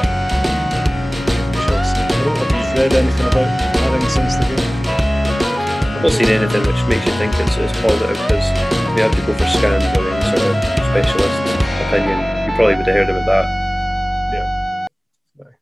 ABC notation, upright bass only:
X:1
M:4/4
L:1/8
Q:"Swing" 1/4=145
K:F#mix
V:1 name="Upright bass" clef=bass
F,,, C,, C,, A,,, E,,,2 A,,,2 | F,,,2 A,,,2 C,, D,, C,,2 | A,,, C,, C,, A,,, E,,,2 A,,,2 | C,,2 ^E,,2 G,, A,, A,,,2 |
B,,, F,, F,, D,, =A,,,2 D,,2 | F,,,2 A,,,2 C,, D,, ^B,,,2 | C,, G,, G,, ^E,, B,,,2 E,,2 | F,,,8- |
F,,,8 |]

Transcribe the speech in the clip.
We, sh- we shall see. I don't. Have you read anything about Haring since the game? I've not seen anything which makes you think it's, it's positive because if he had to go for scans or any sort of specialist opinion, you probably would have heard about that. Yeah.